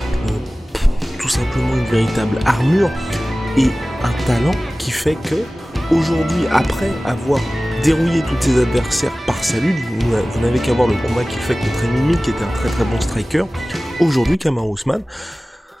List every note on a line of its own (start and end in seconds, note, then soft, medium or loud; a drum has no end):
0.00 0.25 B1 medium
0.00 0.28 B2 medium
0.00 0.28 F#3 medium
0.00 0.29 B3 loud
0.28 0.45 E1 medium
0.28 0.42 E2 medium
0.28 0.43 B2 medium
0.28 kick loud
0.28 open hi-hat medium
0.46 open hi-hat medium
0.81 0.97 E1 medium
0.81 0.96 E2 medium
0.81 0.96 B2 medium
0.81 open hi-hat medium
1.00 snare loud
1.00 open hi-hat medium
1.34 1.84 B1 loud
1.34 1.87 B2 medium
1.34 1.88 F#3 medium
1.34 1.88 B3 loud
1.34 1.51 A4 medium
1.34 kick loud
1.34 open hi-hat medium
1.54 1.70 A4 medium
1.54 open hi-hat medium
1.73 1.89 D5 medium
1.87 2.37 A1 medium
1.87 2.40 A2 medium
1.87 2.41 E3 medium
1.87 2.41 A3 loud
1.87 2.17 A4 loud
1.87 open hi-hat medium
2.06 snare loud
2.06 open hi-hat medium
2.41 2.56 E1 medium
2.41 2.58 E2 medium
2.41 2.59 B2 medium
2.41 2.59 E3 loud
2.41 kick medium
2.41 open hi-hat medium
2.56 3.07 E1 medium
2.56 3.09 B3 medium
2.56 3.10 E4 medium
2.56 3.09 G4 medium
2.56 open hi-hat medium
2.60 3.12 E2 loud
2.60 3.10 B2 medium
2.60 3.11 E3 loud
2.60 2.79 A5 loud
2.79 2.96 G5 medium
2.95 3.12 E5 medium
2.95 open hi-hat medium
3.10 3.60 A1 medium
3.10 3.63 A2 medium
3.10 3.64 E3 medium
3.10 3.64 A3 medium
3.10 3.64 A3 loud
3.10 3.64 E4 medium
3.10 3.64 A4 medium
3.10 3.30 D5 medium
3.10 open hi-hat medium
3.14 snare loud
3.30 3.47 B4 medium
3.47 3.63 A#4 medium
3.47 open hi-hat medium
3.63 3.98 E1 medium
3.63 3.99 E2 medium
3.63 4.00 B2 medium
3.63 4.00 E3 loud
3.63 3.81 A4 medium
3.63 kick medium
3.63 open hi-hat medium
3.83 3.99 E4 medium
3.99 4.49 B1 medium
3.99 4.52 B2 medium
3.99 4.53 F#3 medium
3.99 4.51 B3 medium
3.99 4.53 B3 medium
3.99 4.17 D4 medium
3.99 4.53 F#4 medium
3.99 4.53 B4 medium
3.99 open hi-hat medium
4.17 4.69 E4 loud
4.17 snare loud
4.17 open hi-hat medium
4.51 4.69 E1 medium
4.51 4.67 E2 medium
4.51 4.67 B2 medium
4.51 6.10 B3 medium
4.51 6.11 E4 medium
4.51 6.10 G4 medium
4.51 kick loud
4.51 open hi-hat medium
4.70 open hi-hat medium
5.06 5.22 E1 medium
5.06 5.20 E2 medium
5.06 5.21 B2 medium
5.06 open hi-hat medium
5.23 snare loud
5.23 open hi-hat medium
5.59 open hi-hat medium
5.74 6.09 E1 medium
5.74 6.10 E2 medium
5.74 6.10 B2 medium
5.74 6.11 E3 loud
5.74 6.28 E5 medium
5.74 kick medium
5.74 open hi-hat medium
6.08 6.64 D3 medium
6.08 6.63 A3 medium
6.08 6.64 A3 medium
6.08 6.63 D4 medium
6.08 6.63 A4 medium
6.08 open hi-hat medium
6.12 6.62 D2 loud
6.12 6.64 D4 loud
6.28 6.47 E5 medium
6.28 snare loud
6.28 open hi-hat medium
6.48 6.65 B4 medium
6.62 6.81 E1 medium
6.62 6.81 E2 medium
6.62 6.82 B2 medium
6.62 6.82 E3 loud
6.62 7.33 B3 medium
6.62 7.30 E4 medium
6.62 7.34 G4 medium
6.62 kick loud
6.62 open hi-hat medium
6.67 6.95 E5 loud
6.82 7.32 E1 loud
6.82 7.35 E2 medium
6.82 7.35 B2 medium
6.82 7.36 E3 loud
6.82 open hi-hat medium
7.18 open hi-hat medium
7.32 7.85 A1 loud
7.32 7.88 A2 medium
7.32 7.87 A3 medium
7.32 7.86 E4 medium
7.32 7.86 A4 medium
7.32 open hi-hat medium
7.36 7.89 E3 loud
7.36 7.89 A3 loud
7.36 7.54 B5 medium
7.36 snare loud
7.54 7.71 A#5 medium
7.71 7.89 A5 medium
7.71 open hi-hat medium
7.88 8.22 E1 medium
7.88 8.23 E2 loud
7.88 8.22 B2 loud
7.88 8.24 E3 loud
7.88 8.06 G5 loud
7.88 kick medium
7.88 open hi-hat medium
8.08 8.24 E5 medium
8.21 8.74 B1 loud
8.21 8.76 B2 medium
8.21 8.76 F#3 medium
8.21 8.73 B3 medium
8.21 8.76 B3 loud
8.21 8.76 F#4 medium
8.21 8.76 B4 medium
8.21 open hi-hat medium
8.28 8.43 D5 medium
8.41 snare loud
8.41 open hi-hat medium
8.48 8.62 B4 loud
8.64 8.79 A4 medium
8.74 8.93 E1 medium
8.74 8.91 E2 medium
8.74 10.33 B3 medium
8.74 10.33 E4 medium
8.74 10.34 G4 medium
8.74 kick loud
8.74 open hi-hat medium
8.78 8.92 B2 medium
8.83 8.97 G4 medium
8.94 open hi-hat medium
9.00 9.15 E4 medium
9.18 9.36 D4 medium
9.29 9.46 E1 medium
9.29 9.44 E2 medium
9.29 9.44 B2 medium
9.29 open hi-hat medium
9.36 9.85 E4 loud
9.48 snare loud
9.48 open hi-hat medium
9.83 open hi-hat medium
9.99 10.34 E1 medium
9.99 10.35 E2 loud
9.99 10.35 B2 loud
9.99 10.36 E3 loud
9.99 kick medium
9.99 open hi-hat medium
10.34 10.85 D2 loud
10.34 10.88 D3 medium
10.34 10.88 A3 medium
10.34 10.88 D4 medium
10.34 10.89 D4 medium
10.34 10.88 A4 medium
10.34 open hi-hat medium
10.56 10.91 B4 loud
10.56 snare medium
10.72 mid tom medium
10.85 11.04 E2 medium
10.85 11.57 B3 medium
10.85 11.57 E4 medium
10.85 11.57 G4 medium
10.90 11.06 E1 medium
10.90 11.05 B2 medium
10.90 11.06 E3 loud
10.90 11.25 A4 medium
10.90 mid tom medium
10.99 floor tom medium
11.05 11.56 E1 medium
11.05 11.58 E2 medium
11.05 11.59 B2 loud
11.05 11.60 E3 loud
11.05 open hi-hat medium
11.05 splash medium
11.27 11.43 G4 medium
11.43 12.98 A4 medium
11.43 open hi-hat medium
11.58 12.10 A1 medium
11.58 12.12 A2 loud
11.58 12.12 E3 loud
11.58 12.11 A3 medium
11.58 12.13 A3 loud
11.58 12.12 E4 medium
11.58 12.12 A4 medium
11.58 open hi-hat medium
11.63 snare loud
11.97 open hi-hat medium
12.12 12.46 E1 medium
12.12 12.47 E2 loud
12.12 12.47 B2 loud
12.12 12.48 E3 loud
12.12 kick medium
12.12 open hi-hat medium
12.45 12.98 B3 medium
12.45 13.00 F#4 medium
12.45 13.00 B4 medium
12.49 12.98 B1 medium
12.49 13.01 B2 medium
12.49 13.01 F#3 medium
12.49 13.01 B3 loud
12.49 open hi-hat medium
12.66 snare loud
12.66 open hi-hat medium
12.99 13.18 E1 medium
12.99 14.35 B3 medium
12.99 14.35 E4 medium
12.99 14.35 G4 medium
12.99 kick loud
12.99 open hi-hat medium
13.05 13.17 E2 medium
13.05 13.17 B2 medium
13.20 open hi-hat medium
13.54 13.71 E1 medium
13.54 13.70 E2 medium
13.54 13.70 B2 medium
13.54 13.72 B4 loud
13.54 open hi-hat medium
13.72 13.90 A4 medium
13.72 snare loud
13.72 open hi-hat medium
13.90 14.24 B4 medium
14.08 open hi-hat medium
14.25 14.35 E1 medium
14.25 14.35 E2 medium
14.25 14.35 B2 loud
14.25 14.35 E3 medium
14.25 14.35 D5 loud
14.25 kick medium
14.25 open hi-hat medium